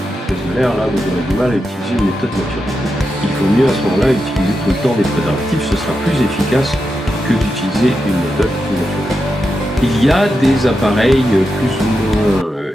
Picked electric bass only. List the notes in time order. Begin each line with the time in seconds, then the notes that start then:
Already playing: G2
0.29 G1
0.63 G1
1.65 G2
2.32 A1
2.49 A#1
2.66 C2
2.84 D2
3.01 D2
3.68 D2
4.36 A1
5.04 D2
5.38 D2
5.72 D2
6.39 D2
7.08 A1
7.74 D2
8.08 D2
8.43 G1
9.09 G1
9.77 D2
10.45 G1
10.78 G1
11.12 G1
11.80 G1